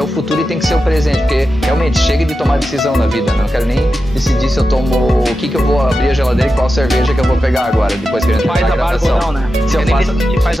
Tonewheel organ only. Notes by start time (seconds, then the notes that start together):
0.31 A3 F#4 C#5
0.64 B3 A4 D5
1.13 B3 A4 D5
1.62 B3 A4 D5
1.95 B3 E4 C#5
2.45 B3 E4 C#5
2.94 B3 E4 C#5
3.27 A3 F#4 C#5
3.77 A3 F#4 C#5
4.26 A3 F#4 C#5
4.59 A3 F#4 C#5
5.09 A3 F#4 C#5
5.58 A3 F#4 C#5
5.91 B3 A4 D5
6.41 B3 A4 D5
6.90 B3 A4 D5
7.23 B3 E4 C#5
7.73 B3 E4 C#5
8.22 B3 E4 C#5
8.55 A3 F#4 C#5
9.04 A3 F#4 C#5
9.54 A3 F#4 C#5
9.87 A3 F#4 C#5
10.36 A3 F#4 C#5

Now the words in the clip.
o futuro e tem que ser o presente, porque realmente chega de tomar decisão na vida, né? Não quero nem decidir se eu tomo o que, que eu vou abrir a geladeira e qual cerveja que eu vou pegar agora, depois que a gente faz a barba ou não, né? Se eu faço... faz